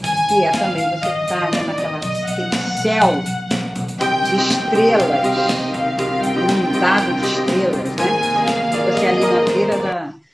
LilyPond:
<<
  \new Staff \with { instrumentName = "Violin section" } { \time 4/4 \key c \minor \tempo 4 = 121 aes''4 f''4 ees''4 d''8 ees''8 | ees''8 fis''2. r8 | g''4 g''4 f''4 ees''8 f''8 | f''8 g''2. r8 |
aes''4 f''4 ees''4 c''8 d''8 | }
  \new Staff \with { instrumentName = "Upright piano" } { \time 4/4 \key c \minor r1 | r1 | <c' g' ees''>8. <c' g' ees''>8. <c' g' ees''>8. r16 <c' g' ees''>16 <c' g' c''>4 r16 | <c' g' ees''>8. <c' g' ees''>8. <c' g' ees''>8. r16 <c' g' ees''>16 <c' g' ees''>4 r16 |
<bes aes' c''>8. <bes aes' ees''>8. <bes aes' d''>8. r16 <bes aes' bes'>16 <bes aes' bes'>4 r16 | }
  \new Staff \with { instrumentName = "Upright piano" } { \clef bass \time 4/4 \key c \minor r1 | r1 | c4. r2 r8 | c4. r2 r8 |
aes,4. r2 r8 | }
  \new Staff \with { instrumentName = "String section" } { \time 4/4 \key c \minor << { r1 | r1 | g'1 | f'1 |
aes'1 | } \\ { r1 | r1 | <ees c'>1~ | <ees c'>1 |
<c bes>1 | } >> }
  \new Staff \with { instrumentName = "Fingered electric bass" } { \clef bass \time 4/4 \key c \minor aes,,8 aes,,8 aes,,8 aes,,8 aes,,8 aes,,8 aes,,8 aes,,8 | b,,8 b,,8 b,,8 b,,8 b,,8 b,,8 b,,8 b,,8 | c,8 c,8 c,8 c,8 c,8 c,8 c,8 c,8 | c,8 c,8 c,8 c,8 c,8 c,8 c,8 c,8 |
aes,,8 aes,,8 aes,,8 aes,,8 aes,,8 aes,,8 aes,,8 aes,,8 | }
  \new DrumStaff \with { instrumentName = "Drums" } \drummode { \time 4/4 <hh bd>16 hh16 hh8 <hh bd sn>8 hh8 <hh bd>8 hh8 <hh bd sn>8 <hh tomfh>8 | <hh bd>16 hh16 hh8 <hh bd sn>8 hh8 <hh bd>8 hh8 <hh bd sn>8 <hh tomfh>16 hh16 | <hh bd>8 hh8 <hh bd sn>8 <hh tomfh>8 <hh bd>8 hh8 <hh bd sn>8 <hh tomfh>8 | <hh bd>8 hh8 <hh bd sn>8 hh8 <hh bd>8 hh8 <hh bd sn>8 <hh tomfh>16 hh16 |
<hh bd>8 hh8 <hh bd sn>8 hh8 <hh bd>8 hh8 <hh bd sn>8 <hh tomfh>8 | }
>>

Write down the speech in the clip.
que é também você tá, né, naquela aquele céu de estrelas, inundado de estrelas, né? E você ali na beira da,